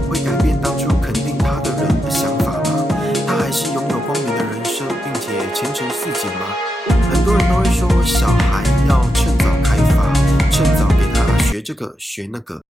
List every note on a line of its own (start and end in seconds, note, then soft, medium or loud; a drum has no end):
0.00 6.36 C#3 medium
0.00 0.16 A#3 medium
0.00 6.36 A#3 medium
0.00 6.36 F4 medium
0.00 6.40 G#4 medium
0.00 0.16 A#4 loud
0.00 6.40 C#5 medium
0.00 6.40 F5 medium
0.00 riser medium
0.00 shaker soft
0.15 0.24 A#1 medium
0.15 0.27 F4 medium
0.15 open hi-hat loud
0.15 shaker medium
0.27 0.37 A#1 medium
0.27 0.54 F3 loud
0.27 0.54 F4 loud
0.27 mid tom medium
0.27 shaker soft
0.40 0.45 A#3 medium
0.40 kick loud
0.40 shaker soft
0.53 shaker soft
0.65 0.74 A#1 medium
0.65 0.83 C#3 medium
0.65 0.83 C#4 medium
0.65 0.73 F4 medium
0.65 open hi-hat loud
0.65 shaker medium
0.78 0.87 A#1 medium
0.78 shaker soft
0.90 1.02 F4 medium
0.90 kick loud
0.90 mid tom medium
0.90 shaker soft
1.02 shaker soft
1.15 1.24 A#1 medium
1.15 1.20 A#3 medium
1.15 open hi-hat loud
1.15 shaker medium
1.27 1.37 A#1 medium
1.27 shaker soft
1.40 1.66 C#3 loud
1.40 1.66 C#4 medium
1.40 1.48 F4 medium
1.40 kick loud
1.40 shaker soft
1.53 1.62 A#1 medium
1.53 mid tom medium
1.53 shaker soft
1.65 1.74 A#1 medium
1.65 1.77 F4 medium
1.65 open hi-hat loud
1.65 shaker medium
1.77 1.87 A#1 medium
1.77 1.95 D#3 medium
1.77 1.95 D#4 medium
1.77 shaker soft
1.90 1.95 A#3 medium
1.90 kick loud
1.90 shaker soft
2.02 2.38 C#3 loud
2.02 2.38 C#4 medium
2.02 shaker soft
2.15 2.24 A#1 medium
2.15 2.23 F4 medium
2.15 open hi-hat loud
2.15 shaker medium
2.27 2.37 A#1 medium
2.27 shaker soft
2.40 2.52 F4 medium
2.40 kick loud
2.40 shaker soft
2.52 2.79 D#3 loud
2.52 2.79 D#4 medium
2.52 shaker soft
2.65 2.74 A#1 medium
2.65 2.70 A#3 medium
2.65 open hi-hat loud
2.65 shaker medium
2.77 2.87 A#1 medium
2.77 shaker soft
2.90 3.16 G#3 medium
2.90 2.98 F4 medium
2.90 3.16 G#4 medium
2.90 kick loud
2.90 mid tom medium
2.90 shaker soft
3.03 shaker soft
3.15 3.24 A#1 medium
3.15 3.27 F4 medium
3.15 open hi-hat loud
3.15 shaker medium
3.27 3.37 A#1 medium
3.27 3.54 A#3 medium
3.27 3.54 A#4 medium
3.27 shaker soft
3.40 3.45 A#3 medium
3.40 kick loud
3.40 shaker soft
3.52 3.62 A#1 medium
3.52 shaker soft
3.65 3.74 A#1 medium
3.65 3.73 F4 medium
3.65 open hi-hat loud
3.65 shaker medium
3.77 3.87 A#1 medium
3.77 shaker soft
3.90 4.16 G#3 medium
3.90 3.98 F4 medium
3.90 4.16 G#4 loud
3.90 kick loud
3.90 shaker soft
4.03 shaker soft
4.15 4.24 A#1 medium
4.15 4.27 F4 medium
4.15 open hi-hat loud
4.15 shaker medium
4.27 4.37 A#1 medium
4.27 4.54 A#3 medium
4.27 4.54 A#4 loud
4.27 mid tom medium
4.27 shaker soft
4.40 4.45 A#3 medium
4.40 kick loud
4.40 shaker soft
4.53 shaker soft
4.65 4.74 A#1 medium
4.65 4.73 F4 medium
4.65 open hi-hat loud
4.65 shaker medium
4.77 4.87 A#1 medium
4.77 shaker soft
4.90 5.16 G#3 medium
4.90 4.98 F4 medium
4.90 5.16 G#4 loud
4.90 kick loud
4.90 mid tom medium
4.90 shaker soft
5.03 shaker soft
5.15 5.24 A#1 loud
5.15 5.27 F4 medium
5.15 kick loud
5.15 open hi-hat loud
5.15 shaker medium
5.27 5.37 A#1 medium
5.27 5.38 A#3 medium
5.27 5.38 A#4 medium
5.27 shaker soft
5.40 5.66 G#3 loud
5.40 5.48 F4 medium
5.40 5.66 G#4 loud
5.40 kick loud
5.40 shaker soft
5.52 5.62 A#1 medium
5.52 mid tom medium
5.52 shaker soft
5.65 5.77 F4 medium
5.65 kick loud
5.65 open hi-hat loud
5.65 shaker medium
5.77 5.87 A#1 medium
5.77 5.88 A#3 loud
5.77 5.88 A#4 medium
5.77 shaker soft
5.90 6.13 G#3 loud
5.90 5.98 F4 medium
5.90 6.13 G#4 loud
5.90 kick loud
5.90 swell medium
5.90 shaker soft
6.02 kick loud
6.02 shaker soft
6.15 6.24 A#1 loud
6.15 6.38 G#3 loud
6.15 6.23 F4 medium
6.15 6.38 G#4 loud
6.15 kick loud
6.15 open hi-hat loud
6.15 shaker medium
6.27 6.37 A#1 medium
6.27 kick loud
6.27 shaker soft
6.40 6.63 G#4 loud
6.65 6.88 G#4 loud
6.90 11.52 C#3 medium
6.90 7.16 F3 loud
6.90 11.52 A#3 medium
6.90 6.95 A#3 loud
6.90 11.52 F4 medium
6.90 7.16 F4 loud
6.90 kick loud
6.90 shaker medium
7.03 shaker soft
7.15 7.24 A#1 medium
7.15 7.23 F4 medium
7.15 open hi-hat loud
7.15 shaker medium
7.27 7.37 A#1 medium
7.27 7.54 F3 medium
7.27 7.54 F4 loud
7.27 shaker soft
7.40 7.52 F5 medium
7.40 finger snap loud
7.40 kick loud
7.40 shaker medium
7.53 7.62 A#1 medium
7.53 mid tom medium
7.53 shaker soft
7.65 7.74 A#1 loud
7.65 7.70 A#3 loud
7.65 open hi-hat loud
7.65 shaker medium
7.78 7.87 A#1 medium
7.78 shaker soft
7.90 8.16 A#3 medium
7.90 7.98 F4 medium
7.90 8.16 A#4 loud
7.90 kick loud
7.90 shaker medium
8.03 shaker soft
8.15 8.24 A#1 medium
8.15 8.27 F5 medium
8.15 open hi-hat loud
8.15 shaker medium
8.28 8.37 A#1 medium
8.28 8.54 F3 loud
8.28 8.54 F4 loud
8.28 mid tom medium
8.28 shaker soft
8.40 8.45 A#3 loud
8.40 finger snap loud
8.40 kick loud
8.40 shaker medium
8.53 shaker soft
8.65 8.74 A#1 medium
8.65 8.83 C#3 medium
8.65 8.83 C#4 medium
8.65 8.73 F4 medium
8.65 open hi-hat loud
8.65 shaker medium
8.78 8.87 A#1 medium
8.78 shaker soft
8.90 9.02 F5 medium
8.90 kick loud
8.90 shaker medium
9.03 mid tom medium
9.03 open hi-hat medium
9.03 shaker soft
9.15 9.24 A#1 loud
9.15 9.20 A#3 loud
9.15 open hi-hat loud
9.15 shaker medium
9.27 9.37 A#1 medium
9.27 shaker soft
9.40 9.66 C#3 loud
9.40 9.66 C#4 loud
9.40 9.48 F4 medium
9.40 finger snap loud
9.40 kick loud
9.40 shaker medium
9.52 9.62 A#1 medium
9.52 shaker soft
9.65 9.74 A#1 medium
9.65 9.77 F5 medium
9.65 open hi-hat loud
9.65 shaker medium
9.77 9.87 A#1 medium
9.77 9.95 D#3 medium
9.77 9.95 D#4 medium
9.77 mid tom medium
9.77 shaker soft
9.90 9.95 A#3 loud
9.90 kick loud
9.90 shaker medium
10.03 10.38 C#3 loud
10.03 10.38 C#4 loud
10.03 shaker soft
10.15 10.24 A#1 medium
10.15 10.23 F4 medium
10.15 open hi-hat loud
10.15 shaker medium
10.27 10.37 A#1 medium
10.27 shaker soft
10.40 10.52 F5 medium
10.40 finger snap loud
10.40 kick loud
10.40 shaker medium
10.53 10.79 D#3 medium
10.53 10.79 D#4 medium
10.53 mid tom medium
10.53 shaker soft
10.65 10.74 A#1 medium
10.65 10.70 A#3 loud
10.65 open hi-hat loud
10.65 shaker medium
10.77 10.87 A#1 medium
10.77 shaker soft
10.90 11.16 G#3 loud
10.90 10.98 F4 medium
10.90 11.16 G#4 loud
10.90 kick loud
10.90 shaker medium
11.03 shaker soft
11.15 11.24 A#1 loud
11.15 11.27 F5 medium
11.15 open hi-hat loud
11.15 shaker medium
11.27 11.37 A#1 medium
11.27 11.52 A#3 medium
11.27 11.52 A#4 loud
11.27 mid tom medium
11.27 shaker soft
11.40 11.45 A#3 loud
11.40 finger snap loud
11.40 kick loud
11.40 shaker medium